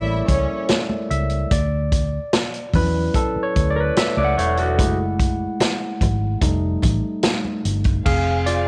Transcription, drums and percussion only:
0.28 kick, closed hi-hat, low conga
0.69 snare, closed hi-hat, high conga
0.90 high conga
1.11 closed hi-hat
1.30 closed hi-hat
1.51 kick, closed hi-hat
1.92 kick, closed hi-hat
2.33 snare, closed hi-hat, high conga
2.54 closed hi-hat
2.74 kick, open hi-hat, muted conga, low conga
3.14 kick, closed hi-hat, muted conga
3.56 kick, closed hi-hat
3.96 snare, closed hi-hat, high conga
4.17 high conga
4.39 closed hi-hat
4.57 closed hi-hat
4.79 kick, closed hi-hat
5.20 kick, closed hi-hat
5.60 snare, closed hi-hat, high conga
6.01 kick, closed hi-hat, muted conga, low conga
6.41 kick, closed hi-hat, muted conga
6.82 kick, closed hi-hat, low conga
7.23 snare, closed hi-hat, high conga
7.45 high conga
7.65 closed hi-hat
7.84 kick, closed hi-hat
8.06 kick, crash
8.46 closed hi-hat, muted conga

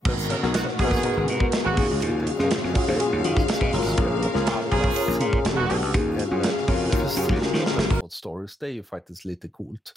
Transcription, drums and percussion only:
0.05 kick, crash
0.30 closed hi-hat
0.43 snare
0.54 snare, closed hi-hat
0.68 snare
0.79 kick, open hi-hat
0.91 kick
1.03 closed hi-hat
1.28 closed hi-hat
1.40 kick
1.52 snare, closed hi-hat
1.77 kick, open hi-hat
2.02 closed hi-hat
2.27 closed hi-hat
2.39 snare
2.51 snare, closed hi-hat
2.65 snare
2.75 kick, open hi-hat
3.00 closed hi-hat
3.24 closed hi-hat
3.37 kick
3.48 snare, closed hi-hat
3.61 kick
3.73 open hi-hat
3.98 kick, closed hi-hat
4.23 closed hi-hat
4.36 snare
4.47 snare, closed hi-hat
4.60 snare
4.72 kick, open hi-hat
4.84 kick
4.96 closed hi-hat
5.21 closed hi-hat
5.33 kick
5.45 snare, closed hi-hat
5.70 open hi-hat
5.94 kick, closed hi-hat
6.19 closed hi-hat
6.43 snare, closed hi-hat
6.57 snare
6.68 kick, open hi-hat
6.92 kick, closed hi-hat
7.17 closed hi-hat
7.29 kick
7.42 snare
7.54 snare
7.66 snare
7.79 snare
7.90 kick, splash

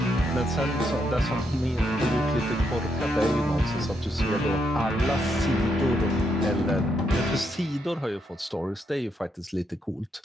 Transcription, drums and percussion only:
0.18 kick, open hi-hat
0.59 open hi-hat
0.78 snare, open hi-hat
1.18 kick, open hi-hat
1.38 open hi-hat
1.79 kick, snare, open hi-hat
1.99 snare, open hi-hat
2.39 open hi-hat
2.60 kick, open hi-hat
3.00 open hi-hat
3.20 snare, open hi-hat
3.60 kick, open hi-hat
3.80 open hi-hat
4.20 kick, open hi-hat
4.41 high tom
4.80 mid tom
4.90 floor tom
5.00 kick, crash
5.40 kick, crash
5.50 crash
5.59 kick, crash
5.79 crash
5.99 kick, crash
6.10 crash
6.19 kick, crash
6.41 snare
6.59 high tom
6.69 mid tom
6.78 mid tom
6.99 floor tom
7.11 kick, snare, crash

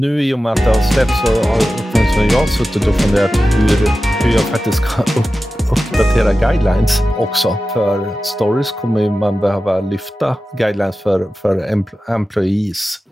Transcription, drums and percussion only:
0.56 kick, closed hi-hat, ride
0.74 closed hi-hat, ride
0.83 ride
0.91 snare, closed hi-hat, ride
1.00 snare, closed hi-hat
1.09 snare, closed hi-hat, ride
1.18 closed hi-hat, ride
1.26 closed hi-hat, ride
1.35 closed hi-hat
1.43 kick, closed hi-hat, ride
1.52 snare
1.60 snare, closed hi-hat, ride
1.70 snare, closed hi-hat
1.77 closed hi-hat, ride
1.95 kick, closed hi-hat, ride
2.04 ride
2.12 snare, closed hi-hat, ride
2.30 snare, closed hi-hat, ride
2.39 snare, closed hi-hat, ride
2.47 kick, closed hi-hat, ride
2.56 snare, closed hi-hat
2.65 closed hi-hat, ride
2.74 closed hi-hat
2.82 kick, closed hi-hat, ride
2.91 snare
2.99 snare, closed hi-hat, ride
3.08 snare, closed hi-hat, ride
3.16 snare, closed hi-hat, ride
3.34 kick, closed hi-hat, ride
3.51 closed hi-hat, ride
3.61 ride
3.69 snare, closed hi-hat, ride
3.78 snare, closed hi-hat
3.86 snare, closed hi-hat, ride
3.95 closed hi-hat, ride
4.03 closed hi-hat, ride
4.12 closed hi-hat
4.21 kick, closed hi-hat, ride
4.30 snare
4.38 snare, closed hi-hat, ride
4.47 snare, closed hi-hat
4.55 closed hi-hat, ride
4.73 kick, closed hi-hat
4.90 closed hi-hat
5.07 snare, closed hi-hat
5.16 snare, closed hi-hat
5.24 kick, closed hi-hat
5.34 snare, closed hi-hat
5.42 closed hi-hat
5.51 closed hi-hat
5.59 kick, closed hi-hat
5.77 snare, closed hi-hat
5.86 snare, closed hi-hat
5.94 kick, crash

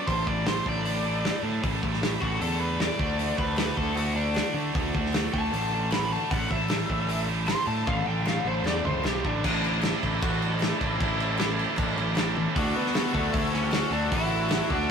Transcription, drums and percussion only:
0.08 kick, open hi-hat
0.27 kick
0.46 snare, open hi-hat
0.66 kick
0.85 open hi-hat
1.25 snare, open hi-hat
1.64 kick, open hi-hat
1.83 kick
1.93 snare
2.03 snare, open hi-hat
2.22 kick
2.42 open hi-hat
2.80 snare, open hi-hat
2.99 kick
3.19 open hi-hat
3.38 kick
3.57 snare, clap, open hi-hat
3.77 kick
3.96 clap, open hi-hat
4.35 snare, clap, open hi-hat
4.75 kick, open hi-hat
4.95 kick
5.05 snare
5.13 snare, clap, open hi-hat
5.34 kick
5.51 clap, open hi-hat
5.91 snare, clap, open hi-hat
6.31 kick, open hi-hat
6.51 kick
6.69 snare, clap, open hi-hat
6.90 kick
7.08 clap, open hi-hat
7.47 snare, clap, open hi-hat
7.87 kick, high tom
8.26 snare, clap
8.65 snare, clap
8.85 mid tom
9.04 snare, clap
9.25 kick
9.44 kick, crash
9.64 crash
9.82 snare, clap, crash
10.03 kick, crash
10.21 kick, clap, crash
10.42 crash
10.60 snare, clap, crash
10.81 kick, crash
11.01 kick, crash
11.20 crash
11.38 snare, clap, crash
11.59 crash
11.77 kick, clap, crash
11.98 crash
12.16 snare, clap, crash
12.37 high tom
12.56 kick, open hi-hat
12.86 snare
12.95 snare, clap, open hi-hat
13.15 kick
13.34 kick, open hi-hat
13.54 snare
13.72 snare, clap, open hi-hat
14.12 kick, open hi-hat
14.50 snare, clap, open hi-hat
14.70 kick

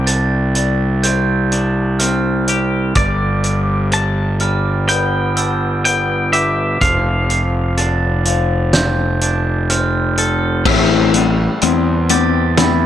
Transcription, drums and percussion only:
0.07 closed hi-hat
0.55 closed hi-hat
1.03 closed hi-hat
1.52 closed hi-hat
1.99 closed hi-hat
2.48 closed hi-hat
2.95 kick, closed hi-hat
3.44 closed hi-hat
3.92 closed hi-hat
4.40 closed hi-hat
4.88 closed hi-hat
5.37 closed hi-hat
5.85 closed hi-hat
6.33 closed hi-hat
6.81 kick, closed hi-hat
7.30 closed hi-hat
7.77 closed hi-hat
8.25 closed hi-hat
8.73 snare, closed hi-hat
9.21 closed hi-hat
9.70 closed hi-hat
10.17 closed hi-hat
10.66 kick, crash
11.14 closed hi-hat
11.61 closed hi-hat
12.09 closed hi-hat
12.57 snare, closed hi-hat

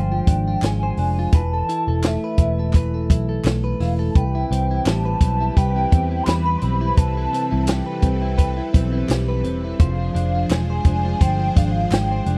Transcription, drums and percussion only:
0.27 kick, closed hi-hat
0.62 snare, clap, closed hi-hat
0.97 open hi-hat
1.32 kick, closed hi-hat
1.69 closed hi-hat
2.02 snare, clap, closed hi-hat
2.38 kick, closed hi-hat
2.73 kick, clap, closed hi-hat
3.10 kick, closed hi-hat
3.45 snare, clap, closed hi-hat
3.80 snare, open hi-hat
4.15 kick, closed hi-hat
4.52 closed hi-hat
4.85 snare, clap, closed hi-hat
5.21 kick, closed hi-hat
5.57 kick, closed hi-hat
5.92 kick, closed hi-hat
6.27 snare, clap, closed hi-hat
6.61 closed hi-hat
6.97 kick, closed hi-hat
7.34 closed hi-hat
7.67 snare, clap, closed hi-hat
8.02 kick, closed hi-hat
8.38 kick, closed hi-hat
8.74 kick, closed hi-hat
9.09 snare, clap, closed hi-hat
9.44 closed hi-hat
9.79 kick, closed hi-hat
10.16 closed hi-hat
10.49 snare, clap, closed hi-hat
10.85 kick, closed hi-hat
11.21 kick, closed hi-hat
11.57 kick, closed hi-hat
11.92 snare, clap, closed hi-hat
12.26 closed hi-hat

